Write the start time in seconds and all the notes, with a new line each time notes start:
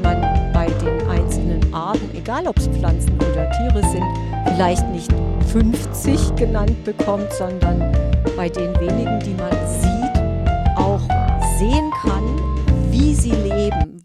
0.04 F1 E3 G3 A3 F5, kick, ride
0.23 G5
0.35 kick, ride
0.54 E5, kick, ride
0.67 G1 C5, snare, hi-hat pedal, ride
0.86 A#4
0.99 F1 A4, ride
1.17 kick, ride
1.30 D#3 G3 A3, ride
1.62 kick, ride
1.94 A1, snare, hi-hat pedal, ride
2.13 snare
2.25 ride
2.44 muted upright bass stroke, ride
2.56 A#1 D3 A3 C4, kick, ride
2.88 kick, ride
3.07 kick, ride
3.20 C2 C5, snare, hi-hat pedal, ride
3.38 E5
3.51 F5, ride
3.70 kick, ride
3.83 A1 E3 G3 C4 A5, kick, ride
4.01 A#5
4.15 ride
4.33 G5
4.45 F#1 F3 G#3 A#3 F#5, snare, hi-hat pedal, ride
4.65 F5, snare
4.78 G5, kick, ride
4.96 muted upright bass stroke, ride
5.09 F1 E3 G3 A3, kick, ride
5.41 kick, ride
5.60 kick, ride
5.73 G1, snare, hi-hat pedal, ride
6.04 F1 D#3 G3 A3, ride
6.22 kick, ride
6.37 ride
6.67 kick, ride
6.85 ride
6.99 A1 D#5, snare, hi-hat pedal, ride
7.17 D5, snare
7.30 C5, ride
7.50 muted upright bass stroke, ride
7.62 A#1 D3 A3 C4 F5, kick, ride
7.81 E5
7.93 D5, kick, ride
8.13 kick
8.25 G1 A#4, snare, hi-hat pedal, ride
8.56 D5, ride
8.75 C5, kick
8.87 A1 E3 G3 C4 E5, ride
9.06 F5
9.21 ride
9.38 D5, muted upright bass stroke, ride
9.51 F#1 F3 G#3 A#3 D#5, snare, hi-hat pedal, ride
9.72 snare
9.83 F5, kick, ride
10.02 F#5, muted upright bass stroke, snare, ride
10.14 F1 E3 G3 A3 E5, kick, ride
10.46 F5, kick, ride
10.65 G5, kick, ride
10.77 E1 A5, snare, hi-hat pedal, ride
11.10 F1 F#5, ride
11.28 G5, kick
11.42 A5, ride
11.73 A#5, kick, ride
11.92 C6
12.03 C2 D#3 G3 A3, snare, hi-hat pedal, ride
12.26 snare
12.38 ride
12.56 snare, ride
12.67 A#1 D3 A3 C4, kick, ride
12.99 kick, ride
13.19 kick, ride
13.30 C2 D5, snare, hi-hat pedal, ride
13.51 E5
13.64 ride
13.72 G5
13.81 kick, ride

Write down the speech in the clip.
man bei den einzelnen Arten, egal ob es Pflanzen oder Tiere sind, vielleicht nicht 50 genannt bekommt, sondern bei den wenigen, die man sieht, auch sehen kann, wie sie leben.